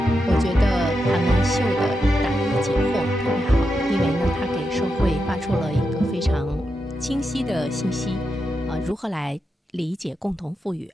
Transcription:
Already playing: cello section A#3, violin section G4 A#4 G5, viola section G4
0.05 double bass section D#2, viola section D#4, taiko low-mid
0.29 double bass section D#2, trombone section D#3 G3, viola section A#3, french horn section D#4 G4, taiko low
0.54 double bass section G2, cello section B3, viola section D4 G4, violin section B4 G5, taiko
0.80 double bass section G2, viola section D4
1.04 double bass section G2, trombone section D3 G3, viola section B3, french horn section G4 B4, taiko mid
1.28 double bass section G2, viola section D4, taiko
1.52 double bass section G2, viola section D4
1.76 double bass section G2, trombone section D3 G3, viola section B3, french horn section G4 B4
2.02 double bass section G2, cello section D4, viola section D4, violin section D5, taiko
2.26 double bass section G2, cello section C#4, viola section D4, violin section C#5
2.51 double bass section G2, trombone section D3 G3, viola section B3, french horn section G4 B4, taiko mid
2.75 double bass section G2, cello section B3, viola section D4, violin section B4, taiko
3.01 double bass section G2, viola section D4
3.25 double bass section G2, trombone section D3 G3, viola section B3, french horn section G4 B4
3.48 double bass section E2, cello section C#4, viola section E4 G4, violin section B4 C#5 G5, taiko
3.74 double bass section E2, viola section E4
3.97 double bass section E2, trombone section E3 G3, viola section B3, french horn section G4 B4, taiko mid
4.23 double bass section E2, cello section B3, viola section E4, violin section B4, taiko
4.49 double bass section E2, viola section E4
4.73 double bass section E2, trombone section E3 G3, viola section B3, french horn section G4 B4
4.98 double bass section E2, cello section G3, viola section E4, violin section G4, taiko
5.23 double bass section E2, viola section E4
5.49 double bass section E2, trombone section E3 G3, viola section B3, french horn section G4 B4, taiko mid
5.75 double bass section E2, viola section E4, french horn section A#4, taiko mid
6.00 double bass section E2, viola section E4, french horn section B4, taiko high
6.25 double bass section E2, trombone section E3 G3, viola section B3, french horn section A#4, taiko low
6.49 double bass section B1, cello section B2, french horn section D#3 B3, viola section F#4, violin section B4 D#5, taiko

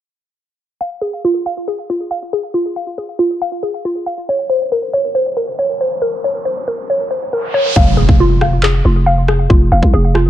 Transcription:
0.81 synth pluck F5
1.01 synth pluck G#4
1.25 synth pluck F4
1.46 synth pluck F5
1.68 synth pluck G#4
1.90 synth pluck F4
2.11 synth pluck F5
2.33 synth pluck G#4
2.54 synth pluck F4
2.76 synth pluck F5
2.98 synth pluck G#4
3.19 synth pluck F4
3.42 synth pluck F5
3.63 synth pluck G#4
3.85 synth pluck F4
4.06 synth pluck F5
4.28 synth pluck C#5, riser
4.50 synth pluck C5
4.72 synth pluck A#4
4.93 synth pluck C#5
5.15 synth pluck C5
5.37 synth pluck A#4
5.59 synth pluck C#5
5.81 synth pluck C5
6.02 synth pluck A#4
6.24 synth pluck C#5
6.45 synth pluck C5
6.68 synth pluck A#4
6.90 synth pluck C#5
7.11 synth pluck C5
7.33 synth pluck A#4
7.54 synth pluck C#5
7.76 808-style bass F1, synth pluck F5, kick, impact
7.97 808-style bass E1, synth pluck G#4
8.09 808-style bass F1, kick
8.20 synth pluck F4
8.41 synth pluck F5, cross-stick
8.63 synth pluck G#4, clap
8.85 808-style bass F1, synth pluck F4
9.06 synth pluck F5
9.28 synth pluck G#4, cross-stick
9.50 808-style bass F1, synth pluck F4, kick
9.72 808-style bass F1, synth pluck F5
9.83 808-style bass C2, kick
9.94 808-style bass F1, synth pluck G#4
10.15 synth pluck F4, cross-stick
10.26 808-style bass C2

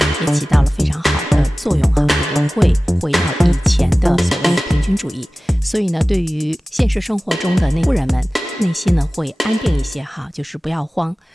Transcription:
0.01 fm bass D2, snare, clap, closed hi-hat
0.14 closed hi-hat
0.27 fm bass D3, closed hi-hat
0.40 closed hi-hat
0.53 fm bass D2, kick, closed hi-hat
0.66 closed hi-hat
0.79 fm bass D2, closed hi-hat
0.92 closed hi-hat
1.05 fm bass D2, snare, clap, closed hi-hat
1.19 closed hi-hat
1.32 fm bass D3, kick, closed hi-hat
1.45 closed hi-hat
1.58 closed hi-hat
1.71 fm bass D2, closed hi-hat
1.84 kick, closed hi-hat
1.97 fm bass D3, closed hi-hat
2.10 fm bass D2, snare, clap, closed hi-hat
2.23 closed hi-hat
2.36 fm bass D3, closed hi-hat
2.49 closed hi-hat
2.62 fm bass F2, kick, closed hi-hat
2.75 closed hi-hat
2.88 fm bass F2, closed hi-hat
3.01 closed hi-hat
3.14 fm bass F2, snare, clap, closed hi-hat
3.27 closed hi-hat
3.40 fm bass F3, kick, closed hi-hat
3.53 closed hi-hat
3.66 kick, closed hi-hat
3.79 fm bass F2, closed hi-hat
3.92 kick, closed hi-hat
4.05 fm bass F3, closed hi-hat
4.18 fm bass F2, snare, closed hi-hat
4.31 snare, closed hi-hat
4.44 fm bass F3, snare, open hi-hat
4.57 snare, closed hi-hat
4.71 kick, closed hi-hat
4.83 closed hi-hat
4.97 closed hi-hat
5.10 closed hi-hat
5.23 closed hi-hat
5.36 closed hi-hat
5.49 kick, closed hi-hat
5.62 closed hi-hat
5.75 closed hi-hat
5.88 closed hi-hat
6.01 kick, closed hi-hat
6.14 closed hi-hat
6.27 closed hi-hat
6.40 closed hi-hat
6.53 closed hi-hat
6.66 closed hi-hat
6.79 kick, closed hi-hat
6.92 closed hi-hat
7.06 closed hi-hat
7.18 closed hi-hat
7.31 snare, closed hi-hat
7.45 closed hi-hat
7.57 kick, closed hi-hat
7.70 closed hi-hat
7.83 kick, closed hi-hat
7.96 closed hi-hat
8.09 kick, closed hi-hat
8.22 closed hi-hat
8.35 snare, closed hi-hat
8.49 closed hi-hat
8.62 closed hi-hat
8.75 closed hi-hat
8.88 kick, closed hi-hat
9.01 closed hi-hat
9.14 closed hi-hat
9.27 closed hi-hat
9.40 snare, closed hi-hat
9.53 closed hi-hat
9.66 kick, closed hi-hat
9.79 closed hi-hat
9.92 closed hi-hat

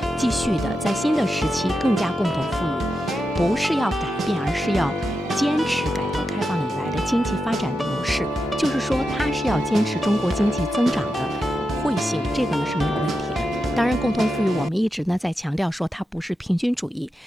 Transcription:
Already playing: grand piano D4 F4 A4 C5, violin section D4 D5
0.03 tuba F1, grand piano D4 F4 A4, clean electric guitar F4, kick, closed hi-hat
0.18 steel-string acoustic guitar C4, snare
0.30 tuba F1, grand piano D4 F4 A4, kick, closed hi-hat
0.58 tuba F1, steel-string acoustic guitar A3, grand piano D4 F4 A4, kick, closed hi-hat
0.85 tuba C2, steel-string acoustic guitar C4, grand piano D4 F4 A4, clean electric guitar F4, snare, closed hi-hat
1.13 tuba G1, grand piano D4 F4 A4, open hi-hat
1.41 tuba F1, grand piano D4 F4 A4, clean electric guitar A4, kick, closed hi-hat
1.57 steel-string acoustic guitar D4
1.69 tuba F1, grand piano D4 F4 C5, clean electric guitar G4, kick, closed hi-hat
1.85 steel-string acoustic guitar F4
1.96 tuba F1, grand piano D4 F4 G4, steel-string acoustic guitar D4, clean electric guitar F4, snare, closed hi-hat
2.25 tuba F1, grand piano D4 F4 A4, clean electric guitar E4, closed hi-hat
2.40 steel-string acoustic guitar C4, snare
2.52 tuba F1, grand piano D4 F4 A4, clean electric guitar F4, kick, closed hi-hat
2.80 tuba F1, steel-string acoustic guitar A3, grand piano D4 F4 G4, violin section F4 F5, kick, closed hi-hat
3.07 tuba C2, grand piano D4 F4 A4, steel-string acoustic guitar D4, clean electric guitar D4, snare, closed hi-hat
3.35 tuba G1, grand piano G2 B3 G4 A4, violin section G4 G5, kick, open hi-hat
3.63 clean electric guitar A4, closed hi-hat
3.79 steel-string acoustic guitar D4
3.91 grand piano B3 G4 A4, clean electric guitar G4, kick, closed hi-hat
4.07 steel-string acoustic guitar F4
4.19 tuba G1, grand piano B3 G4 A4, steel-string acoustic guitar D4, snare, closed hi-hat
4.46 tuba G1, grand piano B3 G4 B4, clean electric guitar F4, kick, closed hi-hat
4.63 steel-string acoustic guitar B3
4.74 tuba G1, grand piano B3 G4 B4, kick, closed hi-hat
5.02 tuba G1, steel-string acoustic guitar A3, grand piano B3 G4 A4, kick, closed hi-hat
5.30 tuba G1, grand piano B3 G4 A4, steel-string acoustic guitar B3, clean electric guitar G4, snare, closed hi-hat
5.57 tuba F1, grand piano G2 B3 G4 A4, clean electric guitar B4, open hi-hat
5.86 tuba G1, grand piano B3 G4 A4, kick, closed hi-hat
6.01 steel-string acoustic guitar D4
6.13 tuba G1, grand piano B3 G4 A4, clean electric guitar B4, kick, closed hi-hat
6.29 steel-string acoustic guitar F4
6.41 tuba G1, grand piano B3 G4 B4, steel-string acoustic guitar D4, clean electric guitar A4, snare, closed hi-hat
6.69 tuba G1, grand piano B3 G4 B4, closed hi-hat
6.85 steel-string acoustic guitar B3
6.97 tuba G1, grand piano B3 G4 A4, clean electric guitar A4, kick, closed hi-hat
7.25 tuba G1, grand piano B3 G4 B4, steel-string acoustic guitar B3, kick, closed hi-hat
7.52 tuba D2, grand piano B3 G4 A4, steel-string acoustic guitar D4, snare, closed hi-hat
7.80 tuba C2, grand piano B3 G4 B4, clean electric guitar D5, open hi-hat
8.08 tuba D2, grand piano D3 D4 E4 F4, violin section A4 A5, kick, closed hi-hat
8.24 steel-string acoustic guitar D4
8.36 tuba D2, grand piano D4 E4 F4, kick, closed hi-hat
8.52 steel-string acoustic guitar E4, clean electric guitar D5
8.63 tuba D2, grand piano D4 E4 G4, steel-string acoustic guitar D4, snare, closed hi-hat
8.91 tuba D2, grand piano D4 E4 F4, clean electric guitar G4, kick, closed hi-hat
9.07 steel-string acoustic guitar C4, snare
9.19 tuba D2, grand piano D4 E4 F4, clean electric guitar A4, kick, closed hi-hat
9.46 tuba D2, steel-string acoustic guitar A3, grand piano D4 E4 G4, kick, closed hi-hat
9.74 tuba A2, grand piano D4 E4 F4, steel-string acoustic guitar D4, snare, closed hi-hat
10.02 tuba C2, grand piano D4 E4 G4, clean electric guitar D5, open hi-hat
10.30 tuba D2, grand piano D3 D4 E4 F4, kick, closed hi-hat
10.46 steel-string acoustic guitar D4
10.58 grand piano D4 E4 F4, kick, closed hi-hat
10.74 steel-string acoustic guitar F4, clean electric guitar D5
10.85 tuba D2, grand piano D4 E4 G4, steel-string acoustic guitar E4, snare, closed hi-hat
11.13 tuba D2, grand piano D4 E4 F4, clean electric guitar G4, closed hi-hat
11.29 steel-string acoustic guitar D4, snare
11.41 tuba D2, grand piano D4 E4 F4, clean electric guitar A4, kick, closed hi-hat
11.69 tuba D2, steel-string acoustic guitar C4, grand piano D4 E4 F4, violin section F4 F5, kick, closed hi-hat
11.96 tuba A2, grand piano D4 E4 G4, steel-string acoustic guitar D4, clean electric guitar F4, snare, closed hi-hat
12.24 tuba D2, grand piano D3 A#3 D4 F4, violin section D4 D5, kick, open hi-hat
12.53 clean electric guitar A#4, closed hi-hat
12.69 steel-string acoustic guitar D4
12.80 tuba D2, grand piano A#3 D4 G4, clean electric guitar G4, kick, closed hi-hat
12.96 steel-string acoustic guitar F4
13.08 tuba D2, grand piano A#3 D4 E4, steel-string acoustic guitar D4, snare, closed hi-hat
13.35 tuba D2, grand piano A#3 D4 F4, clean electric guitar F4, kick, closed hi-hat
13.52 steel-string acoustic guitar C4, snare
13.63 tuba D2, grand piano A#3 D4 F4, kick, closed hi-hat
13.91 tuba D2, grand piano A#3 D4 F4, steel-string acoustic guitar A#3, kick, closed hi-hat
14.19 tuba D2, grand piano A#3 D4 G4, steel-string acoustic guitar D4, clean electric guitar F4, snare, closed hi-hat
14.47 tuba C2, grand piano D3 A#3 D4 F4, open hi-hat

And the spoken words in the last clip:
继续的在新的时期更加共同富裕。不是要改变，而是要坚持改革开放以来的经济发展的模式。就是说，它是要坚持中国经济增长的普惠性，这个呢是没有问题的。当然，共同富裕我们一直呢在强调说它不是平均主义，